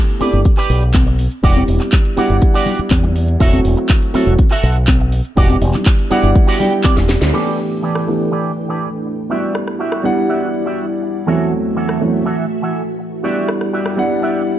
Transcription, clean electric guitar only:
0.20 G4 B4 D5
0.57 G4 B4 D5
1.06 muted clean electric guitar stroke
1.19 muted clean electric guitar stroke
1.43 F#4 G4 D5
1.80 muted clean electric guitar stroke
1.92 muted clean electric guitar stroke
2.17 F#4 G4 D5
2.54 F#4 G4 D5
3.03 muted clean electric guitar stroke
3.15 muted clean electric guitar stroke
3.40 F#4 A4 E5
3.77 muted clean electric guitar stroke
3.89 muted clean electric guitar stroke
4.14 F#4 A4 E5
4.51 F#4 A4 E5
5.00 muted clean electric guitar stroke
5.12 muted clean electric guitar stroke
5.37 F#4 G4 D5
5.74 muted clean electric guitar stroke
5.86 muted clean electric guitar stroke
6.10 F#4 G4 D5
6.47 F#4 G4 D5
6.60 G5
6.84 D5
6.96 muted clean electric guitar stroke
7.09 muted clean electric guitar stroke
7.33 E3 G4 A4 B4 D5
7.83 E3 G4 A4 B4 D5
8.31 E3 G4 A4 B4 D5
8.69 E3 G4 A4 B4 D5
9.05 muted clean electric guitar stroke
9.30 F#4 G4 D5 E5
9.79 F#4 G4 D5 E5
10.28 F#4 G4 D5 E5
10.65 F#4 G4 D5 E5
11.02 muted clean electric guitar stroke
11.27 E3 F#4 A4 E5
11.76 E3 F#4 A4 E5
12.25 E3 F#4 A4 E5
12.62 E3 F#4 A4 E5
12.99 muted clean electric guitar stroke
13.23 F#4 G4 D5 E5
13.73 F#4 G4 D5 E5
14.22 F#4 G4 D5 E5

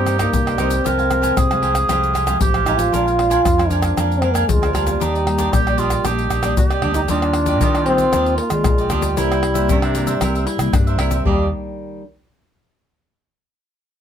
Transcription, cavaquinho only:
0.06 D#4 A#4 C5 D#5
0.18 D#4 A#4 C5 D#5
0.46 A#4 C5 D#5
0.58 D#4 A#4 C5 D#5
0.71 A#4 C5
0.84 G4 C5 F5 G#5
0.98 C5 F5 G#5
1.22 G4 C5 F5 G#5
1.50 C5 F5 G#5
1.62 G4 C5 F5 G#5
1.74 C5 F5 G#5
1.88 G4 C5 F5 G#5
2.13 G4 C5 F5 G#5
2.26 G4 C5 F5 G#5
2.54 C5 F5 G#5
2.65 G4 C5 F5 G#5
2.78 C5 F5 G#5
2.92 D4 A#4 F5 G#5
3.06 A#4 F5 G#5
3.30 D4 A#4 F5 G#5
3.58 A#4 F5 G#5
3.70 D4 A#4 F5 G#5
3.82 A#4 F5 G#5
3.97 D4 A#4 F5 G#5
4.22 D4 A#4 F5 G#5
4.34 D4 A#4 F5 G#5
4.62 A#4 F5 G#5
4.73 D4 A#4 F5 G#5
4.86 A#4 F5 G#5
5.00 D4 G4 D5 D#5
5.14 G4 D5 D#5
5.38 D4 G4 D5 D#5
5.67 G4 D5 D#5
5.78 D4 G4 D5 D#5
5.91 G4 D5 D#5
6.05 D4 G4 D5 D#5
6.30 D4 G4 D5 D#5
6.42 D4 G4 D5 D#5
6.70 G4 D5 D#5
6.82 D4 G4 D5 D#5
6.93 G4 D5 D#5
7.08 D4 G4 D5 D#5
7.22 G4 D5 D#5
7.34 muted cavaquinho stroke
7.46 G4 D5 D#5
7.61 D4 G4 D5 D#5
7.75 G4 D5 D#5
7.86 D4 G4 D5 D#5
7.98 G4 D5 D#5
8.13 D4 G4 D5 D#5
8.26 G4 D5 D#5
8.38 muted cavaquinho stroke
8.78 G4 D5 D#5
8.90 D4 G4 D5 D#5
9.02 G4 D5 D#5
9.17 E4 A#4 C5 E5
9.30 A#4 C5 E5
9.43 muted cavaquinho stroke
9.54 A#4 C5 E5
9.69 E4 A#4 C5 E5
9.82 A#4 C5 E5
9.94 E4 A#4 C5 E5
10.07 A#4 C5 E5
10.21 E4 A#4 C5 E5
10.35 A#4 C5 E5
10.47 muted cavaquinho stroke
10.87 A#4 C5 E5
10.98 E4 A#4 C5 E5
11.11 A#4 C5 E5
11.25 D4 G4 D5 D#5

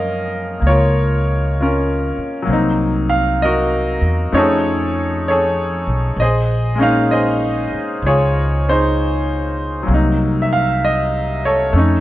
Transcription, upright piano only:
Already playing: F3 G#3 A#3 C#4 A#4 D#5 F5
0.60 A#3
0.67 F4 A#4 C#5
1.60 C#4 F4 A#4
2.42 F#3 A#3
2.50 C4 D#4
3.10 F5
3.42 F#4 A#4 D#5
4.32 F3 A3 C#4 D#4 C#5
4.37 G#4 A4
5.28 G#4 A4 C#5
6.20 G#4 C5 D#5
6.75 G#3 A#3 C#4
6.81 D#4 F5
7.11 G#4 C5 D#5
8.06 F4 G#4 C#5
8.69 D#4 G#4 C5
9.83 F#3 A#3
9.91 C3 D#4
10.42 E5
10.53 F5
10.85 D#5
11.45 A4 C#5
11.73 A3 C#4
11.78 D#4

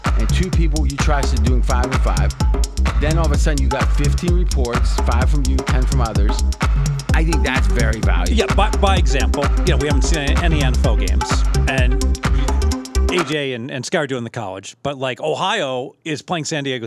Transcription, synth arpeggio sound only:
7.09 C4
7.33 G4
7.46 C4
7.70 G4
7.80 C4
8.03 G4
8.17 C4
8.40 G4
8.50 C4
8.73 G4
8.87 C4
9.10 G4
9.20 C4
9.44 G4
9.57 C4
9.81 G4
9.91 C4
10.14 G4
10.27 C4
10.51 G4
10.61 C4
10.84 G4
10.98 C4
11.21 G4
11.31 C4
11.55 G4
11.68 C4
11.92 G4
12.01 C4
12.25 G4
12.38 C4
12.62 G4
12.72 C4
12.95 G4
13.09 C4

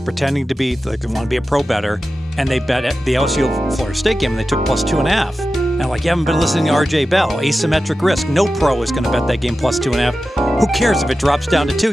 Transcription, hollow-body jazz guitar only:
Already playing: F3 A3 D#4 G4
1.14 E3 A#3 D4
2.48 D#5
2.76 D5
2.92 C5
3.21 A#4
3.36 A4
3.65 C4
3.80 D#4
4.08 G4
4.24 A4
4.51 G4
4.68 D#4
4.96 G4
5.11 G#4
5.39 G4
5.55 F4
5.84 D#4
6.00 D4
7.15 C5
7.30 A#4
7.59 G#4
7.74 A4
8.02 C4
8.18 D#4
8.45 G4
8.60 G#4
8.88 C4
9.61 D#4
9.70 F4
9.81 G4
9.92 G#4
10.03 A4
10.13 A#4
10.25 C5
10.37 D5
10.47 E5
10.57 F5
10.69 G5
10.80 G#5
10.92 G5
11.03 F5
11.16 E5
11.27 D5
11.37 B4
11.47 A#4
11.60 G#4
11.71 G4

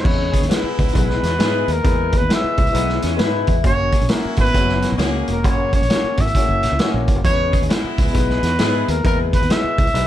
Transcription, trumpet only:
0.04 C#5
0.80 B4
1.73 A#4
2.17 B4
2.34 E5
3.66 C#5
4.40 B4
5.32 A#4
5.48 C#5
5.75 C#5
6.21 E5
7.25 C#5
8.00 B4
8.90 A#4
9.06 A#4
9.34 B4
9.51 E5

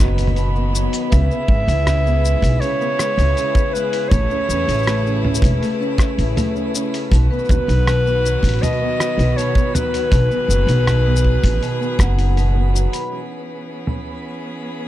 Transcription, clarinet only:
Already playing: B4
1.11 E5
2.61 C#5
3.73 B4
4.09 C#5
7.11 B4
8.62 D#5
9.37 C#5
9.74 B4

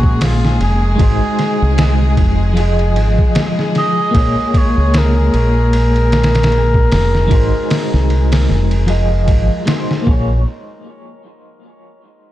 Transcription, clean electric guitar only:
Already playing: A#3 C#4 G#4 F5
0.96 G#3 D#4
1.00 F#4 C5
2.53 F3 F4
2.58 G#4 D#5
4.11 A#3 F4 G#4
4.17 C#5
7.28 G#3 D#4
7.32 F#4 C5
8.86 F3 F4 G#4 D#5
9.66 G#3 D#4 F#4 C5
10.02 A#3 F4
10.08 G#4 C#5

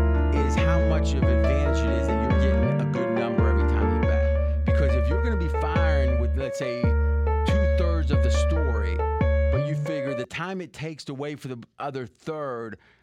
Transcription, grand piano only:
Already playing: A#4
0.36 A4
0.58 C#5
0.90 D5
1.22 C#5
1.44 D5
1.66 A#4
2.08 A4
2.30 C#5
2.63 D5
2.95 C#5
3.17 D5
3.38 A#4
3.81 A4
4.03 C#5
4.35 D5
4.68 C#5
4.89 D5
5.11 A#4
5.54 A4
5.76 C#5
6.08 D5
6.40 C#5
6.62 D5
6.84 A#4
7.27 A4
7.48 C#5
7.81 D5
8.13 C#5
8.34 D5
8.56 A#4
8.99 A4
9.21 C#5
9.53 D5
9.86 C#5
10.07 D5

